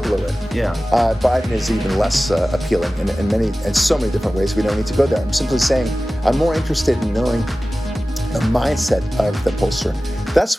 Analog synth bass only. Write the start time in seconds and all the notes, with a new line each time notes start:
Already playing: G#1
0.18 G#1
0.28 G#1
0.74 G#1
1.21 D#2
1.67 G#1
1.80 G#1
2.04 F#1
2.14 G#1
2.60 G#1
3.07 D#2
3.53 G#1
3.67 G#1
3.90 G#1
4.00 G#1
4.46 G#1
4.93 D#2
5.39 G#1
5.52 G#1
5.76 G#1
5.86 G#1
6.32 G#1
6.79 D#2
7.26 G#1
7.39 G#1
7.62 G#1
7.72 G#1
8.19 G#1
8.65 D#2
9.12 G#1
9.25 G#2
9.48 G#1
9.58 G#1
10.05 G#1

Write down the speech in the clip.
blew it. Yeah. Uh, Biden is even less uh, appealing in, in many in so many different ways. We don't need to go there. I'm simply saying I'm more interested in knowing the mindset of the pollster. That's